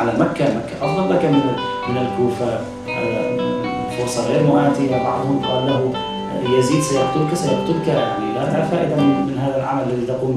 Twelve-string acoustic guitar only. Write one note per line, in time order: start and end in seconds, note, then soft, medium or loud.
0.82 1.83 G2 medium
0.82 2.08 G4 soft
1.08 2.59 B3 soft
1.33 2.34 A3 medium
1.59 2.91 D4 soft
1.84 2.85 G2 medium
2.09 2.85 G4 medium
2.36 2.91 A3 medium
2.60 3.10 B3 medium
2.85 3.87 B2 medium
2.85 4.13 B4 soft
3.11 4.64 B3 soft
3.37 4.39 F#3 medium
3.62 4.95 D#4 medium
3.88 4.90 B2 medium
4.14 4.90 B4 medium
4.40 4.95 F#3 medium
4.64 4.95 B3 medium
4.90 5.91 G2 medium
4.90 6.17 G4 medium
5.16 6.74 B3 medium
5.40 6.41 A3 medium
5.66 6.74 D4 medium
5.92 6.73 G2 medium
6.18 6.93 G4 medium
6.42 6.73 A3 medium
6.68 6.92 C3 medium
6.93 7.94 C3 medium
6.93 8.21 G4 medium
7.20 8.70 C4 medium
7.45 8.45 G3 medium
7.71 8.99 E4 medium
7.95 8.97 C3 medium
8.22 8.99 G4 medium
8.46 8.98 G3 medium
8.72 8.98 C4 medium
8.97 9.18 G2 medium
8.97 9.18 D3 medium
8.97 9.18 A3 medium
8.97 9.19 B3 medium
8.97 9.19 D4 medium
8.97 9.19 G4 medium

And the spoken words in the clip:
على مكة. مكة أفضل لك من من الكوفة. الفرصة غير مؤاتية. بعضهم قال له يزيد سيقتلك سيقتلك. يعني لا فائدة من, هذا العمل الذي تقوم